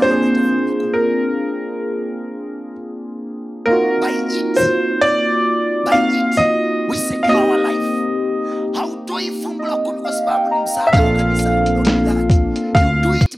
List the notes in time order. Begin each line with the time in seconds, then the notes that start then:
0.00 A#3 C4 D4 F4 G4 C5
0.11 G#4
0.94 A#4
3.65 A#3 C4 D#4 A#4
3.71 F4 F#4
4.56 C5
5.01 D5
5.92 A#3 C4 D#4 F4 F#4 F5
6.37 D#5
7.23 F5
7.28 A#3 C4 D#5
7.32 D#4 G4
9.59 D#5
10.05 F5
10.30 G5
10.51 A#5
10.87 E5
10.93 A#1 A#3 C4 D4 F5, kick, closed hi-hat
10.97 F4 A4
11.19 closed hi-hat
11.39 closed hi-hat
11.66 closed hi-hat
11.85 snare, closed hi-hat
12.30 kick, closed hi-hat
12.56 closed hi-hat
12.75 D2 F5, kick, closed hi-hat
13.21 kick, closed hi-hat